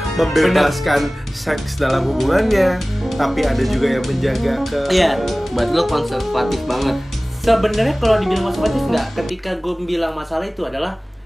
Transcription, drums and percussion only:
0.04 kick soft
0.04 open hi-hat soft
0.24 kick soft
0.35 snare medium
0.35 closed hi-hat medium
0.54 open hi-hat soft
0.66 kick soft
0.66 open hi-hat soft
0.96 snare medium
0.96 closed hi-hat medium
1.27 kick soft
1.27 ride medium
1.58 kick soft
1.58 hi-hat pedal medium
1.58 ride medium
1.78 ride soft
1.90 kick soft
1.90 ride medium
2.20 kick soft
2.20 hi-hat pedal medium
2.20 ride medium
2.38 ride soft
2.51 kick soft
2.51 ride medium
2.81 kick soft
2.81 hi-hat pedal medium
2.81 ride medium
3.11 kick soft
3.11 ride medium
3.43 kick soft
3.43 hi-hat pedal medium
3.43 ride medium
3.53 snare soft
3.61 snare soft
3.61 ride soft
3.73 kick soft
3.73 ride medium
4.04 kick soft
4.04 hi-hat pedal medium
4.04 ride medium
4.35 kick soft
4.35 ride medium
4.66 kick soft
4.66 hi-hat pedal medium
4.66 ride medium
4.85 ride soft
4.97 kick soft
4.97 ride medium
5.27 kick soft
5.27 hi-hat pedal medium
5.27 ride medium
5.46 ride soft
5.58 kick soft
5.58 ride medium
5.88 kick soft
5.88 hi-hat pedal medium
5.88 ride medium
6.08 ride soft
6.20 kick soft
6.20 ride medium
6.51 kick soft
6.51 hi-hat pedal medium
6.51 ride medium
6.70 snare soft
6.70 ride medium
6.81 kick soft
6.81 ride medium
7.12 kick soft
7.12 hi-hat pedal medium
7.12 ride medium
7.43 kick soft
7.43 ride medium
7.73 kick soft
7.73 hi-hat pedal medium
7.73 ride medium
8.05 kick soft
8.05 ride medium
8.36 kick soft
8.36 hi-hat pedal medium
8.36 ride medium
8.54 ride soft
8.66 kick soft
8.66 ride medium
8.97 kick soft
8.97 hi-hat pedal medium
8.97 ride medium

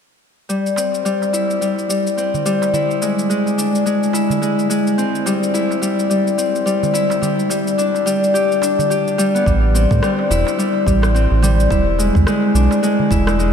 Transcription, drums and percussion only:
0.50 shaker soft
0.66 shaker soft
0.76 darbuka tek medium
0.76 shaker medium
0.94 shaker soft
1.06 shaker soft
1.22 darbuka ka medium
1.22 shaker soft
1.34 shaker medium
1.51 shaker soft
1.62 shaker soft
1.79 shaker soft
1.90 shaker medium
2.07 shaker soft
2.18 shaker soft
2.34 darbuka dum medium
2.34 shaker soft
2.45 darbuka ka soft
2.45 shaker medium
2.62 darbuka tek medium
2.62 shaker soft
2.73 darbuka dum medium
2.73 shaker soft
2.91 shaker soft
3.02 darbuka tek medium
3.02 shaker medium
3.19 shaker soft
3.31 shaker soft
3.46 darbuka ka soft
3.46 shaker soft
3.57 darbuka tek soft
3.57 shaker medium
3.75 shaker soft
3.87 darbuka ka soft
3.87 shaker soft
4.03 shaker soft
4.13 darbuka ka soft
4.13 darbuka tek medium
4.13 shaker medium
4.30 darbuka ka soft
4.30 darbuka dum medium
4.30 shaker soft
4.43 shaker soft
4.59 shaker soft
4.70 darbuka ka soft
4.70 shaker medium
4.87 shaker soft
4.99 shaker soft
5.15 shaker soft
5.26 darbuka tek medium
5.26 shaker medium
5.43 shaker soft
5.55 shaker soft
5.71 darbuka ka medium
5.71 shaker soft
5.83 shaker medium
5.99 shaker soft
6.11 shaker soft
6.27 shaker soft
6.39 shaker medium
6.55 shaker soft
6.67 shaker soft
6.83 darbuka dum medium
6.83 shaker soft
6.95 darbuka ka soft
6.95 shaker medium
7.10 darbuka tek medium
7.10 shaker soft
7.22 darbuka dum medium
7.22 shaker soft
7.39 shaker soft
7.50 darbuka tek medium
7.50 shaker medium
7.67 shaker soft
7.79 shaker soft
7.95 darbuka ka medium
7.95 shaker soft
8.07 darbuka tek soft
8.07 shaker medium
8.24 shaker soft
8.35 darbuka ka soft
8.35 shaker soft
8.52 shaker soft
8.62 darbuka ka soft
8.62 darbuka tek medium
8.62 shaker medium
8.79 darbuka ka soft
8.79 darbuka dum medium
8.79 shaker soft
8.91 shaker soft
9.08 shaker soft
9.18 darbuka ka soft
9.18 shaker medium
9.36 shaker soft
9.46 kick loud
9.46 shaker soft
9.74 darbuka ka soft
9.74 shaker medium
9.91 kick loud
9.91 darbuka dum medium
9.91 shaker soft
10.03 cross-stick medium
10.03 shaker soft
10.19 darbuka ka medium
10.31 shaker medium
10.47 darbuka tek medium
10.47 shaker soft
10.60 shaker soft
10.86 kick medium
10.86 darbuka ka soft
10.86 darbuka tek soft
10.86 shaker medium
11.02 cross-stick medium
11.02 darbuka tek medium
11.02 shaker soft
11.16 shaker soft
11.30 darbuka tek soft
11.43 darbuka tek soft
11.43 darbuka dum medium
11.43 shaker medium
11.60 shaker soft
11.71 kick loud
11.71 shaker soft
11.99 darbuka ka soft
11.99 shaker medium
12.15 kick loud
12.15 darbuka dum medium
12.15 shaker soft
12.27 cross-stick medium
12.27 shaker soft
12.42 darbuka ka medium
12.56 shaker medium
12.71 darbuka tek medium
12.71 shaker soft
12.84 shaker soft
13.00 darbuka dum medium
13.11 kick loud
13.11 darbuka tek soft
13.11 shaker medium
13.27 cross-stick medium
13.27 darbuka ka soft
13.27 darbuka tek medium
13.27 shaker soft
13.40 shaker soft

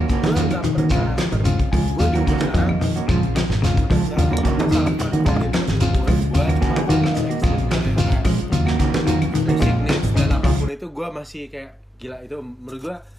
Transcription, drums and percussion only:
0.09 kick medium
0.09 closed hi-hat soft
0.09 shekere soft
0.24 snare soft
0.24 closed hi-hat soft
0.24 high conga medium
0.36 closed hi-hat medium
0.36 shekere medium
0.50 closed hi-hat soft
0.50 high conga medium
0.50 claves medium
0.63 closed hi-hat medium
0.63 high conga medium
0.63 low conga medium
0.63 shekere soft
0.78 closed hi-hat soft
0.90 kick medium
0.90 closed hi-hat medium
0.90 claves medium
0.90 shekere medium
1.18 snare medium
1.18 closed hi-hat soft
1.18 high conga medium
1.18 claves medium
1.18 shekere soft
1.32 closed hi-hat soft
1.32 high conga medium
1.32 low conga medium
1.45 closed hi-hat medium
1.45 shekere medium
1.59 kick medium
1.59 closed hi-hat soft
1.73 kick medium
1.73 open hi-hat medium
1.73 high conga medium
1.73 low conga medium
1.73 claves medium
1.73 shekere soft
1.88 closed hi-hat soft
1.99 closed hi-hat medium
1.99 shekere medium
2.14 closed hi-hat soft
2.14 claves medium
2.27 kick medium
2.27 closed hi-hat soft
2.27 shekere soft
2.41 closed hi-hat soft
2.41 high conga medium
2.54 kick medium
2.54 closed hi-hat medium
2.54 shekere medium
2.68 high conga medium
2.68 claves medium
2.81 open hi-hat medium
2.81 low conga medium
2.81 shekere soft
2.97 closed hi-hat soft
3.09 kick medium
3.09 closed hi-hat medium
3.09 claves medium
3.09 shekere medium
3.23 closed hi-hat soft
3.36 snare medium
3.36 closed hi-hat soft
3.36 high conga medium
3.36 claves medium
3.36 shekere soft
3.50 snare soft
3.50 low conga medium
3.64 snare soft
3.64 closed hi-hat medium
3.64 shekere medium
3.77 kick medium
3.77 closed hi-hat soft
3.91 kick medium
3.91 open hi-hat medium
3.91 high conga medium
3.91 low conga medium
3.91 claves medium
3.91 shekere soft
4.05 closed hi-hat soft
4.18 closed hi-hat medium
4.18 shekere medium
4.33 claves medium
4.45 kick medium
4.45 closed hi-hat soft
4.45 shekere soft
4.59 closed hi-hat soft
4.59 high conga loud
4.72 closed hi-hat medium
4.72 shekere medium
4.86 closed hi-hat soft
4.86 high conga medium
4.86 claves medium
4.99 closed hi-hat soft
4.99 low conga medium
4.99 shekere soft
5.13 closed hi-hat soft
5.26 kick medium
5.26 closed hi-hat medium
5.26 claves medium
5.26 shekere medium
5.53 snare medium
5.53 closed hi-hat medium
5.53 high conga medium
5.53 claves medium
5.53 shekere soft
5.67 snare soft
5.67 closed hi-hat soft
5.67 high conga medium
5.81 closed hi-hat medium
5.81 high conga medium
5.81 shekere medium
5.94 kick medium
5.94 closed hi-hat soft
6.07 kick medium
6.07 open hi-hat medium
6.07 high conga medium
6.07 low conga medium
6.07 claves medium
6.07 shekere soft
6.22 closed hi-hat soft
6.35 closed hi-hat medium
6.35 shekere medium
6.49 closed hi-hat soft
6.49 claves medium
6.62 kick medium
6.62 closed hi-hat medium
6.62 shekere soft
6.76 closed hi-hat soft
6.76 high conga loud
6.90 closed hi-hat medium
6.90 shekere medium
7.04 snare soft
7.04 high conga medium
7.04 claves medium
7.17 closed hi-hat soft
7.17 low conga medium
7.17 shekere soft
7.31 closed hi-hat soft
7.44 kick medium
7.44 closed hi-hat medium
7.44 claves medium
7.44 shekere medium
7.58 closed hi-hat soft
7.71 snare medium
7.71 closed hi-hat soft
7.71 high conga medium
7.71 claves medium
7.71 shekere soft
7.85 high conga medium
7.97 closed hi-hat medium
7.97 high conga medium
7.97 shekere medium
8.12 kick medium
8.12 closed hi-hat soft
8.25 kick medium
8.25 open hi-hat medium
8.25 high conga medium
8.25 low conga medium
8.25 claves medium
8.25 shekere soft
8.39 closed hi-hat soft
8.53 closed hi-hat medium
8.53 shekere medium
8.67 snare soft
8.67 claves medium
8.80 kick medium
8.80 closed hi-hat soft
8.80 shekere soft
8.94 snare soft
8.94 closed hi-hat soft
8.94 high conga medium
9.07 closed hi-hat medium
9.07 shekere medium
9.22 closed hi-hat soft
9.22 high conga medium
9.22 claves medium
9.35 closed hi-hat soft
9.35 low conga medium
9.35 shekere soft
9.49 closed hi-hat soft
9.62 kick medium
9.62 closed hi-hat medium
9.62 claves medium
9.62 shekere medium
9.89 snare medium
9.89 closed hi-hat medium
9.89 high conga medium
9.89 claves medium
9.89 shekere soft
10.04 closed hi-hat soft
10.04 low conga medium
10.17 closed hi-hat medium
10.17 high conga medium
10.17 shekere loud
10.31 kick medium
10.31 closed hi-hat soft
10.44 kick medium
10.44 open hi-hat medium
10.44 high conga medium
10.44 low conga medium
10.44 claves medium
10.44 shekere soft
10.59 closed hi-hat soft

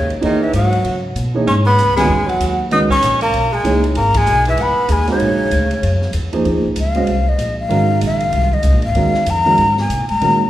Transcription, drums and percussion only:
0.10 ride soft
0.22 ride soft
0.53 hi-hat pedal medium
0.53 ride medium
0.72 ride soft
0.84 ride medium
1.16 hi-hat pedal soft
1.16 ride medium
1.47 ride medium
1.78 hi-hat pedal medium
1.78 ride medium
1.97 snare medium
1.97 ride medium
2.29 ride soft
2.40 hi-hat pedal medium
2.40 ride medium
2.71 ride medium
2.90 kick medium
3.02 hi-hat pedal medium
3.02 ride medium
3.21 ride soft
3.34 ride medium
3.65 hi-hat pedal soft
3.65 ride medium
3.84 ride soft
3.95 ride medium
4.14 kick medium
4.14 ride medium
4.26 hi-hat pedal medium
4.45 ride soft
4.57 ride medium
4.89 hi-hat pedal medium
4.89 ride medium
5.07 snare soft
5.07 ride soft
5.20 ride medium
5.51 hi-hat pedal medium
5.51 ride medium
5.71 ride soft
5.83 ride medium
6.02 snare soft
6.13 hi-hat pedal medium
6.13 ride medium
6.33 ride soft
6.45 ride soft
6.76 hi-hat pedal medium
6.76 ride medium
6.95 ride soft
7.07 ride medium
7.39 hi-hat pedal medium
7.39 ride medium
7.70 ride soft
8.01 hi-hat pedal soft
8.01 ride medium
8.20 ride soft
8.32 ride medium
8.51 kick soft
8.63 hi-hat pedal medium
8.63 ride medium
8.82 ride soft
8.95 ride medium
9.14 snare soft
9.26 hi-hat pedal soft
9.26 ride medium
9.58 ride medium
9.77 snare soft
9.90 hi-hat pedal medium
9.90 ride medium
10.09 ride soft
10.21 ride medium

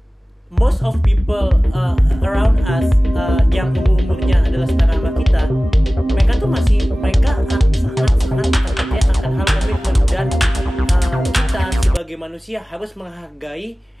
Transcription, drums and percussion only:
0.58 kick loud
0.58 closed hi-hat medium
0.70 closed hi-hat medium
0.94 closed hi-hat soft
1.04 kick loud
1.04 closed hi-hat medium
1.17 closed hi-hat soft
1.51 kick loud
1.51 closed hi-hat medium
1.64 closed hi-hat medium
1.98 kick loud
1.98 closed hi-hat medium
2.11 closed hi-hat medium
2.34 closed hi-hat soft
2.45 kick loud
2.45 closed hi-hat medium
2.58 closed hi-hat medium
2.81 closed hi-hat soft
2.92 kick loud
2.92 closed hi-hat medium
3.05 closed hi-hat soft
3.39 kick loud
3.39 closed hi-hat medium
3.52 closed hi-hat medium
3.75 closed hi-hat soft
3.86 kick loud
3.86 closed hi-hat medium
3.99 closed hi-hat medium
4.22 closed hi-hat soft
4.33 kick loud
4.33 closed hi-hat medium
4.45 closed hi-hat soft
4.69 closed hi-hat soft
4.79 kick loud
4.79 closed hi-hat medium
4.92 closed hi-hat soft
5.26 kick loud
5.26 closed hi-hat medium
5.39 closed hi-hat medium
5.73 kick loud
5.73 closed hi-hat medium
5.86 closed hi-hat medium
6.09 closed hi-hat soft
6.20 kick loud
6.20 closed hi-hat medium
6.33 closed hi-hat soft
6.56 closed hi-hat soft
6.67 kick loud
6.67 closed hi-hat medium
6.80 closed hi-hat soft
7.14 kick loud
7.14 closed hi-hat medium
7.27 closed hi-hat soft
7.50 closed hi-hat soft
7.61 kick loud
7.61 closed hi-hat medium
7.74 closed hi-hat medium
7.97 closed hi-hat soft
8.08 kick loud
8.08 closed hi-hat medium
8.21 closed hi-hat soft
8.44 closed hi-hat soft
8.54 kick loud
8.54 clap loud
8.54 closed hi-hat medium
8.67 closed hi-hat soft
8.78 clap medium
9.01 kick loud
9.01 closed hi-hat medium
9.14 closed hi-hat medium
9.48 kick loud
9.48 clap loud
9.48 closed hi-hat medium
9.61 closed hi-hat medium
9.85 closed hi-hat soft
9.95 kick loud
9.95 closed hi-hat medium
10.08 closed hi-hat medium
10.31 closed hi-hat soft
10.42 kick loud
10.42 clap loud
10.42 closed hi-hat medium
10.55 closed hi-hat soft
10.89 kick loud
10.89 closed hi-hat medium
11.02 closed hi-hat medium
11.25 closed hi-hat soft
11.36 kick loud
11.36 clap loud
11.36 closed hi-hat medium
11.49 closed hi-hat medium
11.72 closed hi-hat soft
11.83 kick loud
11.83 closed hi-hat medium

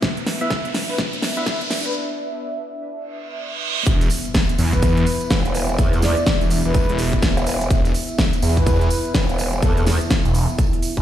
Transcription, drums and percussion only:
0.02 kick loud
0.02 snare medium
0.02 closed hi-hat medium
0.17 closed hi-hat soft
0.26 snare medium
0.26 open hi-hat loud
0.41 closed hi-hat soft
0.50 kick loud
0.50 snare medium
0.50 closed hi-hat medium
0.65 closed hi-hat medium
0.74 snare medium
0.74 open hi-hat loud
0.98 kick loud
0.98 snare medium
0.98 closed hi-hat medium
1.13 closed hi-hat medium
1.22 snare medium
1.22 open hi-hat loud
1.37 closed hi-hat soft
1.46 kick loud
1.46 snare medium
1.46 closed hi-hat medium
1.61 closed hi-hat medium
1.70 snare medium
1.70 open hi-hat loud
1.85 closed hi-hat soft
3.87 kick loud
3.87 closed hi-hat medium
3.87 tambourine soft
3.87 shaker medium
4.01 closed hi-hat medium
4.01 closed hi-hat soft
4.01 tambourine soft
4.10 open hi-hat loud
4.10 tambourine medium
4.10 shaker medium
4.25 closed hi-hat soft
4.25 tambourine soft
4.35 kick loud
4.35 snare loud
4.35 closed hi-hat medium
4.35 tambourine medium
4.35 shaker medium
4.49 closed hi-hat medium
4.49 closed hi-hat soft
4.49 tambourine soft
4.58 open hi-hat loud
4.58 tambourine medium
4.58 shaker medium
4.73 kick medium
4.73 closed hi-hat soft
4.73 tambourine soft
4.83 kick loud
4.83 closed hi-hat medium
4.83 tambourine medium
4.83 shaker medium
4.97 closed hi-hat medium
5.07 open hi-hat loud
5.07 tambourine medium
5.07 shaker medium
5.21 closed hi-hat soft
5.21 tambourine soft
5.31 kick loud
5.31 snare loud
5.31 closed hi-hat medium
5.31 tambourine medium
5.31 shaker medium
5.45 snare soft
5.45 closed hi-hat medium
5.45 tambourine soft
5.55 open hi-hat loud
5.55 tambourine medium
5.55 shaker medium
5.69 closed hi-hat soft
5.69 tambourine soft
5.78 kick loud
5.78 closed hi-hat medium
5.78 tambourine medium
5.78 shaker medium
5.93 closed hi-hat medium
5.93 tambourine soft
6.02 snare medium
6.02 open hi-hat loud
6.02 tambourine loud
6.02 shaker medium
6.17 closed hi-hat soft
6.17 tambourine soft
6.26 kick loud
6.26 snare loud
6.26 closed hi-hat medium
6.26 tambourine medium
6.26 shaker medium
6.41 closed hi-hat medium
6.41 tambourine soft
6.51 snare medium
6.51 open hi-hat loud
6.51 tambourine medium
6.51 shaker medium
6.65 closed hi-hat soft
6.65 tambourine soft
6.74 kick loud
6.74 closed hi-hat medium
6.74 tambourine medium
6.74 shaker medium
6.89 closed hi-hat medium
6.99 open hi-hat loud
6.99 tambourine medium
6.99 shaker medium
7.13 kick medium
7.13 tambourine soft
7.22 kick loud
7.22 snare loud
7.22 closed hi-hat medium
7.22 tambourine medium
7.22 shaker medium
7.37 snare soft
7.37 closed hi-hat medium
7.37 tambourine soft
7.47 snare soft
7.47 open hi-hat loud
7.47 tambourine medium
7.47 shaker medium
7.61 closed hi-hat soft
7.61 tambourine soft
7.71 kick loud
7.71 closed hi-hat medium
7.71 tambourine medium
7.71 shaker medium
7.85 closed hi-hat medium
7.85 closed hi-hat soft
7.85 tambourine soft
7.94 open hi-hat loud
7.94 tambourine loud
7.94 shaker medium
8.08 closed hi-hat soft
8.08 tambourine soft
8.18 kick loud
8.18 snare loud
8.18 closed hi-hat medium
8.18 tambourine medium
8.18 shaker medium
8.33 closed hi-hat medium
8.33 closed hi-hat soft
8.33 tambourine soft
8.42 open hi-hat loud
8.42 tambourine loud
8.42 shaker medium
8.57 kick medium
8.57 closed hi-hat soft
8.57 tambourine soft
8.67 kick loud
8.67 closed hi-hat medium
8.67 tambourine medium
8.67 shaker medium
8.81 closed hi-hat medium
8.91 open hi-hat loud
8.91 tambourine loud
8.91 shaker medium
9.05 closed hi-hat soft
9.05 tambourine soft
9.14 kick loud
9.14 snare loud
9.14 closed hi-hat medium
9.14 tambourine medium
9.14 shaker medium
9.29 snare soft
9.29 closed hi-hat medium
9.29 tambourine soft
9.39 open hi-hat loud
9.39 tambourine loud
9.39 shaker medium
9.53 closed hi-hat soft
9.53 tambourine soft
9.63 kick loud
9.63 closed hi-hat medium
9.63 tambourine medium
9.63 shaker medium
9.77 closed hi-hat soft
9.77 tambourine soft
9.87 snare medium
9.87 open hi-hat loud
9.87 tambourine medium
9.87 shaker medium
10.01 closed hi-hat soft
10.01 tambourine soft
10.11 kick loud
10.11 snare loud
10.11 closed hi-hat medium
10.11 tambourine medium
10.11 shaker medium
10.25 closed hi-hat soft
10.25 tambourine soft
10.35 snare medium
10.35 open hi-hat loud
10.35 tambourine medium
10.35 shaker medium
10.49 closed hi-hat soft
10.49 tambourine soft
10.59 kick loud
10.59 closed hi-hat medium
10.59 tambourine medium
10.59 shaker medium
10.73 closed hi-hat soft
10.82 open hi-hat loud
10.82 tambourine medium
10.82 shaker medium
10.97 kick medium
10.97 closed hi-hat soft

